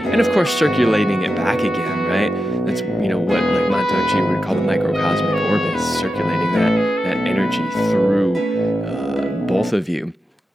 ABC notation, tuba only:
X:1
M:4/4
L:1/16
Q:1/4=74
K:E
V:1 name="Tuba" clef=bass
F,,,2 z G,,,3 F,,,3 z F,,,2 B,,,2 A,,,2 | E,,,3 E,,, G,,,2 G,,,6 E,,,2 G,,,2 | A,,,2 z B,,,3 A,,,3 z A,,,2 C,,2 B,,,2 |]